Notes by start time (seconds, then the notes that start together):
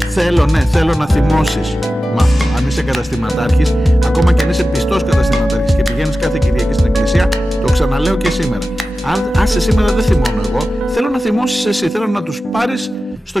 Already playing: A1 A2 G3 D4 B4
0.00 finger snap, closed hi-hat
0.20 closed hi-hat
0.37 A1 A5, kick, closed hi-hat
0.49 closed hi-hat
0.56 kick
0.61 closed hi-hat
0.74 G5, kick, closed hi-hat
0.93 C#3, closed hi-hat
1.09 A1 A2 G3 C#4 E4 B4 G5, kick, closed hi-hat
1.18 D4
1.30 D4 F#4, closed hi-hat
1.45 A3 E4 G4 A4 F#5, finger snap, closed hi-hat
1.66 F#4 A4, closed hi-hat
1.82 B3 G4 B4 E5, closed hi-hat
2.03 B4 D5
2.20 B1 D3 E3 A3 C#4, kick, closed hi-hat, crash
2.40 cross-stick, closed hi-hat
2.57 closed hi-hat
2.77 closed hi-hat
2.93 finger snap, closed hi-hat
3.13 closed hi-hat
3.22 A#4
3.29 D3 E3 A3 B3 C#4 B4, closed hi-hat
3.49 B1, kick, closed hi-hat
3.65 A3 A4, closed hi-hat
3.86 B1, kick, closed hi-hat
4.02 B3 B4, closed hi-hat
4.15 closed hi-hat
4.22 B1, kick
4.27 closed hi-hat
4.38 C#4 C#5, finger snap, closed hi-hat
4.59 closed hi-hat
4.75 A3 A4, closed hi-hat
5.12 F#1 E3 A3 C#4 C#5, kick, closed hi-hat
5.32 cross-stick, closed hi-hat
5.50 closed hi-hat
5.69 F#1, kick, closed hi-hat
5.86 finger snap, closed hi-hat
6.05 closed hi-hat
6.22 B3 B4, closed hi-hat
6.42 F#1, kick, closed hi-hat
6.58 A3 A4, closed hi-hat
6.79 F#1, kick, closed hi-hat
6.95 C#4 C#5, closed hi-hat
7.08 closed hi-hat
7.15 F#1, kick
7.20 closed hi-hat
7.32 A3 A4, finger snap, closed hi-hat
7.51 closed hi-hat
7.68 E1 B3 B4, kick, closed hi-hat
8.05 F#3 G3 D4, closed hi-hat
8.25 cross-stick, closed hi-hat
8.43 closed hi-hat
8.62 closed hi-hat
8.78 G1, finger snap, closed hi-hat
8.98 closed hi-hat
9.14 B3 B4, closed hi-hat
9.35 E1, kick, closed hi-hat
9.51 A3 A4, closed hi-hat
9.71 E1, kick, closed hi-hat
9.88 B3 B4, closed hi-hat
10.01 closed hi-hat
10.08 E1, kick
10.13 closed hi-hat
10.24 A3 A4, finger snap, closed hi-hat
10.44 closed hi-hat
10.61 closed hi-hat
10.81 B3 B4
11.34 G3 B3 D4
12.45 G3 B3 D4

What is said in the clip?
Θέλω ναι, θέλω να θυμώσεις με αυτό. Αν είσαι καταστηματάρχης, ακόμα και αν είσαι πιστός καταστηματάρχης και πηγαίνεις κάθε Κυριακή στην εκκλησία, το ξαναλέω και σήμερα. Αν άσε σήμερα δεν θυμώνω εγώ, θέλω να θυμώσεις εσύ, θέλω να τους πάρεις στο